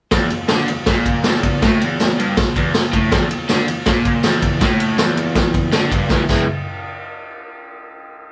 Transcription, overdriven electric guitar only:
0.12 E2
0.32 E2
0.50 D3
0.70 E2
0.88 A#2
1.26 E2
1.63 A2
1.82 E2
2.19 G2
2.38 E2
2.57 E2
2.75 E2
2.93 A2
3.12 E2
3.31 E2
3.50 D3
3.68 E2
3.87 A#2
4.23 E2
4.61 A2
4.98 E2
5.73 D3
5.91 G2
6.10 E3 G#3 B3 E4
6.30 E3 G#3 B3 E4

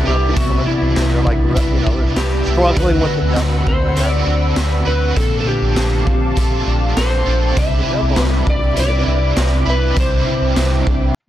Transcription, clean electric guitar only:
Already playing: C3 D4 B4
0.07 E4
0.37 C3
0.67 E4
0.96 B4
1.27 D4
1.57 B4
1.86 E4
2.16 B4
2.46 E4
2.77 D3
3.07 D4
3.67 C4
3.97 B4
4.26 D4
4.57 B4
4.87 D4
5.17 A#2
5.47 D4
5.77 G4
5.92 A4
6.07 C4
6.37 A4
6.67 D4
6.97 A4
7.26 D4
7.57 C3
7.86 E4
8.16 B4
8.46 D4
8.77 B4
9.07 E4
9.67 E4
9.97 C3
10.27 E4
10.87 D4

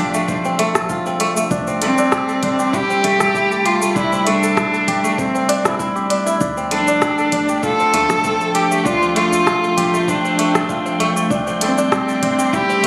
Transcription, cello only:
Already playing: D4
1.83 C4
2.75 G4
3.66 F4
3.96 E4
4.27 D4
5.19 C4
6.71 D4
7.63 A4
8.55 G4
8.85 F4
9.16 F4
10.09 D4
11.62 C4
12.55 G4

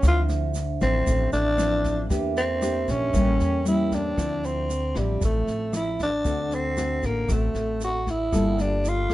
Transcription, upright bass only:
0.03 D2
0.81 A1
1.07 A1
1.33 A1
2.10 E2
2.88 A#1
3.14 A1
3.40 E2
4.18 D2
4.96 A1
5.22 A1
5.47 A1
6.25 D2
7.03 A1
7.29 A1
7.54 A1
8.33 G1
9.10 D2

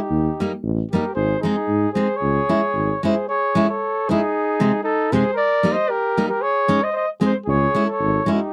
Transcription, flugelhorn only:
Already playing: G4
0.93 A#4
1.14 C5
1.41 G#4
1.94 C5
2.16 C#5
3.04 C5
3.28 C#5
3.68 C#5
4.10 G#4
4.84 A4
5.13 C5
5.37 D5
5.72 D#5
5.89 A#4
6.29 A#4
6.42 C#5
6.83 D#5
6.96 D#5
7.26 C5
7.49 C#5
7.92 C#5
8.32 G4

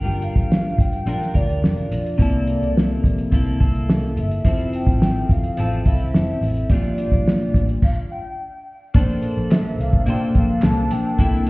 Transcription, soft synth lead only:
Already playing: G5
0.24 F5
0.80 G5
1.36 D5
1.92 D5
4.19 E5
4.75 G5
5.31 F5
5.86 E5
6.70 D5
7.27 D5
7.84 F5
8.12 G5
9.52 E5
9.80 F5
10.08 G5
10.37 F5
10.64 A5
10.92 G5

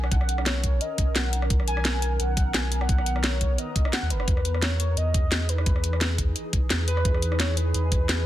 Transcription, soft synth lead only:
0.04 F#5
0.12 F#5
0.46 C#5
0.81 D#5
1.16 F#5
1.68 G#5
2.13 G#5
2.20 F#5
2.55 G#5
2.81 F#5
2.89 F#5
3.24 C#5
3.59 D#5
3.93 F#5
4.11 B4
4.63 C#5
4.97 D#5
5.49 B4
6.88 B4
7.40 C#5
7.57 B4

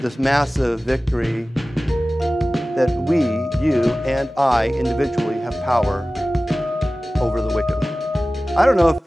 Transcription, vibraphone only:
1.89 A#4 A#5
2.20 F4 F5
3.07 D#5 D#6
3.72 D#5 D#6
4.52 A#4 A#5
4.84 F4 F5
5.50 D#5 D#6
5.83 F#4 F#5
6.16 F4 F5
6.49 D#5 D#6
6.82 F#4 F#5
7.16 D#5 D#6
7.49 D#5 D#6
7.75 D5
7.80 D#5 D#6
8.14 G#4 G#5
8.47 F4 F5
8.80 F4 F5

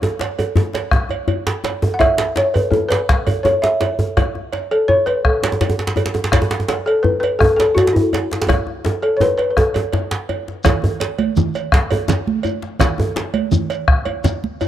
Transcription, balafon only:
1.94 F#5
1.99 E5
2.37 C#5
2.54 B4
2.71 A4
2.89 B4
3.43 C#5
3.62 E5
4.71 A4
4.88 C#5
5.06 B4
5.25 A4
6.86 A4
7.03 B4
7.20 B4
7.39 A4
7.56 A4
7.75 F#4
7.93 E4
9.02 A4
9.17 C#5
9.21 B4
9.38 B4
9.50 B4
9.58 A4

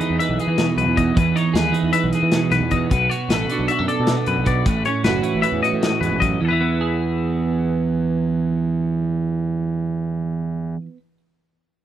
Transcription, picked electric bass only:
0.10 E2
0.30 B1
0.47 E3
0.77 B1
0.86 E2
1.17 E2
1.54 D#2
1.83 E2
2.04 B1
2.23 E3
2.51 B1
2.61 E2
2.92 B1
3.29 A1
3.59 B1
3.80 F#2
4.00 B2
4.27 F#2
4.38 B1
4.66 A1
5.04 F#1
5.35 A1
5.52 E2
5.74 A2
6.01 E2
6.11 A1
6.42 E2

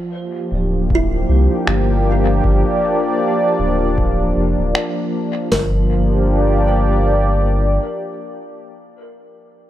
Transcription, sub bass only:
0.52 D1
1.29 C2
1.67 G1
2.44 G1
3.59 D1
4.37 F1
4.58 D1
5.52 G1

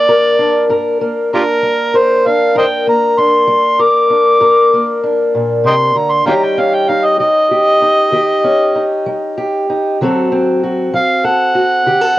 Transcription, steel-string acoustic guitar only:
Already playing: G3 A#3 D4
0.08 A#4
0.39 D4
0.69 G2 A#4
1.01 A#3
1.33 D4
1.63 G3
1.94 A#4
2.26 D4
2.55 G2 A#4
2.87 A#3
3.18 D4
3.48 G3
3.79 A#4
4.10 D4
4.40 G2 A#4
4.74 A#3
5.04 D4
5.35 A#2
5.64 C3
5.95 D3
6.26 D#3 G3 C#4 D#4 G4
6.58 C#4
6.89 D#4
7.20 G3
7.51 G4
7.82 D#4
8.12 D#3 G4
8.44 C#4
8.75 D#4
9.06 G3
9.38 G4
9.70 D#4
10.01 D3 F#3 C4 F#4 A4
10.32 C4
10.64 F#4
10.94 F#3
11.24 A4
11.55 F#4
11.86 D3 G4
12.01 A4

